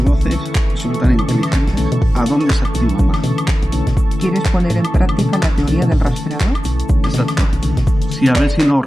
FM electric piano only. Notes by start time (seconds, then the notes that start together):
Already playing: D3 E3 A3 C#4
1.03 D3 E3 A3 C#4
1.77 D3 E3 A3 C#4
2.99 D3 E3 A3 C#4
3.72 D3 E3 A3 C#4
4.94 D3 E3 A3 C#4
5.67 D3 E3 A3 C#4
6.89 D3 E3 A3 C#4
7.62 C#3 D3 E3 A3